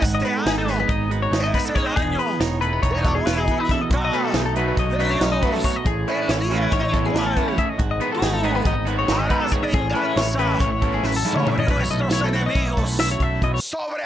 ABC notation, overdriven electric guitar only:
X:1
M:9/8
L:1/8
Q:3/8=93
K:Alyd
V:1 name="Overdriven electric guitar"
z8 z | z8 z | z [B,,F,A,D] z [B,,F,A,D] z [B,,F,A,D] z [B,,F,A,D] z | z [E,A,CE] z [E,A,CE] z [E,A,CE] z [E,A,CE] z |
z [D,G,B,D] z [D,G,B,D] z [D,G,B,D] z [D,G,B,D] z | z [E,A,CE] z [E,A,CE] z [E,A,CE] z [E,A,CE] z | z8 z |]